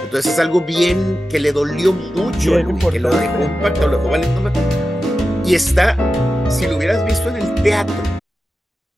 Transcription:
Already playing: G#1
0.24 A#4 C5 F5, snare, ride
0.75 G4 C5 D#5
0.89 G#1, kick, ride
1.37 ride
1.68 G3 A#3 C4 D#4
1.85 hi-hat pedal, ride
2.16 C#2 F3 G#3 C4 D#4, ride
2.33 C#2, kick, ride
2.80 F2, kick, hi-hat pedal, ride
3.11 F3 G#3 C4 D#4 G#4 C5 F5, snare, ride
3.27 D#2
3.59 F3 G#3 B3 D4 D#5
3.75 C#2 F4 G#4 C#5, kick, ride
4.07 G#4 B4 F5
4.23 B1, kick, hi-hat pedal, ride
4.54 F3 G#3 B3 D4, snare, ride
4.71 G#1, kick, hi-hat pedal, ride
5.02 G#3 A3 B3 C#4, muted upright bass stroke, snare, ride
5.18 F#1 G#3 A3 B3 E4, kick, ride
5.66 C#2, kick, hi-hat pedal, ride
5.97 F#3 A3 B3 C#4 G#4 A4 E5
6.14 B1, kick, ride
6.45 D#5, kick
6.62 F#2 E4 A#4 C#5, kick, ride
6.93 G#4 A#4 E5
7.09 E2, kick, hi-hat pedal, ride
7.39 G#3 A#3 C#4 E4, muted upright bass stroke, ride
7.57 F#2, kick, ride
7.87 G#3 C4 D#4 F4, snare, ride
8.05 F2, kick, ride

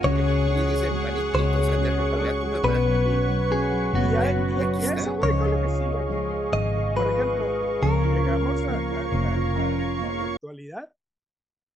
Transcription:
0.03 C#2 C#3 F#3 G#3 C#4 F#4 G#4 C#5 F#5 C#6
0.26 G#4
0.47 C#4 F#4
0.69 G#4
0.89 F#3 G#3 C#4 F#4
1.13 G#4
1.34 C#2 C#3 F#3 G#3 C#4 F#4 C#5
1.56 G#4
1.77 F#3 G#3 C#4 F#4
1.99 G#4
2.20 G#3 C#4 F#4
2.43 G#4
2.63 B1 B2 F#3 B3 C#4 F#4 B4 C#5 F#5
2.85 F#3
3.06 C#4 F#4
3.28 F#3
3.49 F#3 B3 C#4 F#4 G#4
3.71 F#3
3.93 F#1 B2 F#3 B3 C#4 F#4
4.14 F#3
4.36 F#3 B3 C#4 F#4
4.57 F#3
4.79 B3 C#4 F#4
5.01 F#3
5.22 C#2 C#3 F3 G#3 D#4 F4 G#4 C#5 D#5 F5 C#6
5.44 G#4
5.66 G#3 D#4 F4
5.88 G#4
6.09 F3 G#3 D#4 F4
6.31 G#4
6.52 G#1 C#3 F3 G#3 D#4 F4 D#5
6.74 G#4
6.95 F3 G#3 D#4 F4 B4
7.16 G#4
7.38 G#3 D#4 F4
7.61 G#4
7.82 C#2 C#3 F3 A#3 C#4 F4 A#4 C#5
8.04 F4
8.24 A#3 C#4 F4
8.47 F4
8.68 F3 A#3 C#4 F4
8.91 F4
9.12 F1 C#3 F3 A#3 C#4 F4
9.35 F4
9.54 F3 A#3 C#4 F4 A#5
9.78 F4
9.98 A#3 C#4 F4
10.21 F4

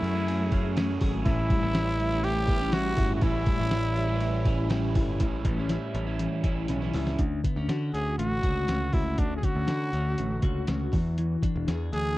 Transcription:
Already playing: F#3 A3 C#4 E4 G#4
0.02 F#2 A3, ride
0.15 F#3 A3 C#4 G#4
0.27 G#4, ride
0.51 F#3 A3 C#4 G#4, kick, ride
0.76 F#3 A3 C#4 G#4, snare, ride
1.01 G#1 G#4, kick, open hi-hat, ride
1.25 A1 A2 E3 G3 C#4 E4, kick, ride
1.50 G3, kick, ride
1.62 A1 G3 C#4 E4
1.74 C#4, snare, ride
1.99 G3, ride
2.11 A2 E3 G3 C#4 E4
2.24 E4 G4, ride
2.48 E3 G3 B3 C#4 E4, kick, ride
2.61 C#4
2.72 A2 E3 G3 C#4 E4 F#4, snare, ride
2.97 G1 E4, kick, open hi-hat, ride
3.15 F#4
3.21 A1 A2 E3 G3 C#4 E4, kick, ride
3.46 G3, kick, ride
3.59 A1 G3 C#4 E4
3.71 C#4, snare, ride
3.96 G3, ride
4.08 A2 E3 G3 C#4 E4
4.21 E4, ride
4.45 E3 G3 C#4 E4, kick, ride
4.69 A2 E3 G3 C#4 E4, snare, ride
4.95 G1 E4, kick, open hi-hat, ride
5.20 A1 A2 E3 G3 C#4 E4, kick, closed hi-hat
5.45 A1 C#4, kick, closed hi-hat
5.57 G3 C#4 E4
5.69 E4, snare, closed hi-hat
5.95 A1 C#4, closed hi-hat
6.07 G3 C#4 E4
6.19 E3, closed hi-hat
6.43 A1 E3 G3 C#4 E4, kick, closed hi-hat
6.68 B1 C#4, snare, closed hi-hat
6.81 G3 C#4 E4, snare
6.93 C#2 E4, snare, open hi-hat
7.07 snare
7.19 D2 D3, kick, closed hi-hat
7.44 B3, kick, closed hi-hat
7.56 D2 C#4
7.69 D3 F#4, snare, closed hi-hat
7.93 D2 C#4 G#4, closed hi-hat
8.18 A1 A3 F#4, closed hi-hat
8.43 C#2 F#4, kick, closed hi-hat
8.68 C#2 C#4, snare, closed hi-hat
8.93 C#2 E4 F#4, kick, open hi-hat
9.18 D2 D3 D4, kick, closed hi-hat
9.36 G#4
9.43 C#4 F#4, kick, closed hi-hat
9.55 D2
9.68 D3 F#4, snare, closed hi-hat
9.93 D2 C#4, closed hi-hat
10.18 A1 A3, closed hi-hat
10.42 C#2 F#4, kick, closed hi-hat
10.67 C#2 C#4, snare, closed hi-hat
10.93 E2 E3, kick, open hi-hat
11.18 E3, closed hi-hat
11.43 D4, kick, closed hi-hat
11.55 E1
11.68 E2 G#4, snare, closed hi-hat
11.93 D2 D4 G#4, closed hi-hat

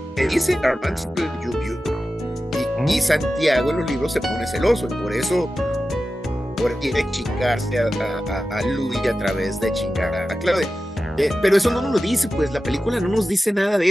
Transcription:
Already playing: E2 G#3 D#4 G#4 B4
0.17 D#2 D#4 A4, kick, shaker
0.50 G#4, kick, shaker
0.84 E2, kick, shaker
1.17 E2 D#4 G#4, snare, shaker
1.52 B1 C#4 A4, kick, shaker
1.85 A1 A4, kick, shaker
2.19 B3, shaker
2.36 shaker
2.53 E4 C#5, snare, shaker
2.87 G#1 B3, kick, shaker
3.20 A3 C#5, kick, shaker
3.54 A1 E4 E5, shaker
3.87 A1 B3, snare, shaker
4.22 E1 C#4 F#5, shaker
4.55 B1 B2, kick, shaker
4.89 D#4 D#5, shaker
5.23 G#4, snare, shaker
5.56 A1 D#4 C#5, kick, shaker
5.74 shaker
5.90 F#3 B4, kick, shaker
6.24 B1 G#4, kick, shaker
6.58 B1 D#4 B4, snare, shaker
6.86 A4
6.92 F#1 B3 G#4, kick, shaker
7.25 G#1 G#2 G#4, kick, shaker
7.59 D#4, shaker
7.76 F#4, shaker
7.92 G#4 B4, snare, shaker
8.26 F#1 D#4, kick, shaker
8.60 G#3 B4, kick, shaker
8.94 G#1 G#4 D#5, shaker
9.27 G#1 D#4, snare, shaker
9.62 F#1 B3 C#5, shaker
9.95 E2 C#5, kick, shaker
10.29 D#4, shaker
10.46 shaker
10.62 G#4 D#5, snare, shaker
10.97 D#2, kick, shaker
11.30 G#3 D#5, kick, shaker
11.64 E2 G#4 E5, kick, shaker
11.97 E2, snare, shaker
12.31 B1 C#4 G#4, kick, shaker
12.65 A1 G#4, kick, shaker
12.99 B3, shaker
13.16 shaker

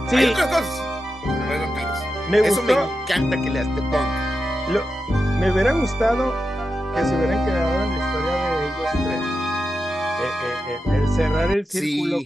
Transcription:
Already playing: C2 C3 D#3 G3 C4 D#4 G4 D6
0.07 C5 D#5 G5
0.55 B5
0.79 C6
1.04 B5
1.23 D2 D3 G3 C4 D4 G4 C6
1.28 G5 C6
1.40 G#5
1.65 G5
1.77 F5
2.00 D#5
2.14 G4 D5
3.14 C2 C3 D#3 G3 C4 D#4 D#6
3.65 C6
3.69 D#5
3.91 D5 D#5 G5
4.41 B5
4.64 C6
4.89 B5
5.08 G1 G2 D3 G3 B3 D4 G4 D6
5.13 G5 C6
5.25 G#5
5.50 G5
5.63 F5
5.86 D#5
6.00 C5 D5
6.10 G4 B4 D5
6.58 F5
6.71 G5
6.93 C5 D#5 G5
7.00 C2 C3 D#3 G3 C4 D#4 G4 C6
7.32 G5
7.54 G#5
7.67 G5
7.90 G#5
7.99 D#5 G5 C6
8.25 B5
8.51 C6
8.61 D6
8.83 D#5 G#5 C6
8.91 F2 D#3 F3 G#3 C4 D#4 F4 G#4 D#6
9.20 D#5 G#5 C6
9.91 D6
10.39 C6
10.85 G1 G2 D3 G3 B3 D4 G4 B4 B5
10.89 G4
11.37 F5

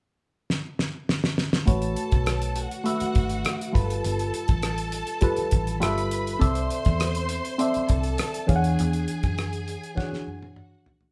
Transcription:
0.50 snare
0.79 snare
1.09 snare
1.24 snare
1.38 snare
1.53 snare
1.65 A1 A3 F#4 A4 B4 C#5 A5, kick, closed hi-hat
1.82 closed hi-hat
1.96 closed hi-hat
2.12 B1, kick, closed hi-hat
2.26 cross-stick, closed hi-hat
2.42 closed hi-hat
2.56 F#4 F#5, closed hi-hat
2.71 closed hi-hat
2.84 A3 F#4 B4 E5, closed hi-hat
3.00 muted picked electric bass stroke, closed hi-hat
3.15 G#1, kick, closed hi-hat
3.30 closed hi-hat
3.45 cross-stick, closed hi-hat
3.61 closed hi-hat
3.72 G1 G3 F4 A4 B4 A5, kick, closed hi-hat
3.90 closed hi-hat
4.04 G1, closed hi-hat
4.19 closed hi-hat
4.34 closed hi-hat
4.48 A1, kick, closed hi-hat
4.63 cross-stick, closed hi-hat
4.78 closed hi-hat
4.92 closed hi-hat
5.07 closed hi-hat
5.21 G3 F4 A4 B4, kick, closed hi-hat
5.36 muted picked electric bass stroke, closed hi-hat
5.51 A1, kick, closed hi-hat
5.67 closed hi-hat
5.80 G1 G3 F4 A4 B4 E5 B5, cross-stick, closed hi-hat
5.98 cross-stick, closed hi-hat
6.11 closed hi-hat
6.27 closed hi-hat
6.39 C2 C4 A4 C5 D5 E5 C6, kick, closed hi-hat
6.55 closed hi-hat
6.70 closed hi-hat
6.85 E2, kick, closed hi-hat
7.00 cross-stick, closed hi-hat
7.15 closed hi-hat
7.29 closed hi-hat
7.45 closed hi-hat
7.58 C4 A4 D5 E5, closed hi-hat
7.74 muted picked electric bass stroke, closed hi-hat
7.89 C2 A4 A5, kick, closed hi-hat
8.03 closed hi-hat
8.18 cross-stick, closed hi-hat
8.34 closed hi-hat
8.47 E2 E3 D4 G#4 C#5 F5 G#5, kick, closed hi-hat
8.56 F#5
8.64 closed hi-hat
8.79 E2, closed hi-hat
8.93 closed hi-hat
9.08 closed hi-hat
9.23 F#2, kick, closed hi-hat
9.38 cross-stick, closed hi-hat
9.53 closed hi-hat
9.68 closed hi-hat
9.84 closed hi-hat
9.95 E3 D4 F#4 C#5 F#5, kick, snare
10.03 G#4
10.12 muted picked electric bass stroke, snare
10.27 F#2
10.43 high tom
10.55 F#4 F#5, mid tom
10.86 floor tom
11.01 floor tom

